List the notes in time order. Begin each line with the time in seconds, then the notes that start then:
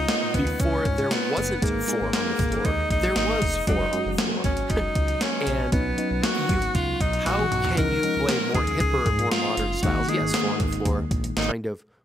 Already playing: G#3 C#4 D#4 F4
0.08 snare, closed hi-hat
0.34 D#2 B3, kick, closed hi-hat
0.47 closed hi-hat
0.60 C#2 C#4, kick, closed hi-hat
0.85 G#2, kick, closed hi-hat
0.98 closed hi-hat
1.11 B3, snare, closed hi-hat
1.37 F#1, closed hi-hat
1.62 G#1 G#3 A#3 D#4 G#4, kick, closed hi-hat
1.87 G#3 A#3 D#4 G#4, closed hi-hat
2.01 G#1
2.13 A#3, snare, closed hi-hat
2.39 G#1, kick, closed hi-hat
2.52 closed hi-hat
2.65 D#2 D#4, kick, closed hi-hat
2.90 A#1 D#4, kick, closed hi-hat
3.03 closed hi-hat
3.16 G#1 D#4, snare, closed hi-hat
3.42 F1, kick, closed hi-hat
3.67 F#1 F#3 G#3 C#4 D#4 F#4, kick, closed hi-hat
3.92 F#3 G#3 C#4 F#4, closed hi-hat
4.06 F#1
4.18 snare, closed hi-hat
4.44 G#1 C#4, kick, closed hi-hat
4.57 closed hi-hat
4.70 F#1 D#4, kick, closed hi-hat
4.95 C#2, kick, closed hi-hat
5.08 closed hi-hat
5.21 C#4, snare, closed hi-hat
5.47 A#1, closed hi-hat
5.72 B1 F#3 B3 C#4 D#4, kick, closed hi-hat
5.97 F#3 B3 C#4 D#4, closed hi-hat
6.11 B1
6.24 F#4, snare, closed hi-hat
6.49 G#1, kick, closed hi-hat
6.62 closed hi-hat
6.75 C#2 F4, kick, closed hi-hat
7.01 B1 D#4, kick, closed hi-hat
7.13 closed hi-hat
7.26 A#1 F#4, snare, closed hi-hat
7.39 high tom
7.52 B1, closed hi-hat, mid tom
7.65 floor tom
7.77 C#2 F3 G#3 C#4 D#4 A#4, kick, closed hi-hat
8.03 F3 G#3 C#4 D#4, closed hi-hat
8.16 C#2
8.29 snare, closed hi-hat
8.55 D#2 G#4, kick, closed hi-hat
8.67 closed hi-hat
8.80 C#2 G#4, kick, closed hi-hat
9.06 G#2, kick, closed hi-hat
9.19 closed hi-hat
9.31 F4, snare, closed hi-hat
9.57 F#1, closed hi-hat
9.83 G#1 D#3 G#3 A#3 D#4 F#4, kick, closed hi-hat
10.08 D#3 G#3 A#3 D#4 G#4, closed hi-hat
10.21 G#1
10.34 snare, closed hi-hat
10.60 G#1, kick, closed hi-hat
10.73 closed hi-hat
10.85 D#2, kick, closed hi-hat
11.11 A#1, kick, closed hi-hat
11.24 closed hi-hat
11.37 G#1 D#4, snare, closed hi-hat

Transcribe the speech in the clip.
before there wasn't four on the floor, there was four on the floor. and you, how can you play more hipper, more modern styles? Yes, four on the floor kind of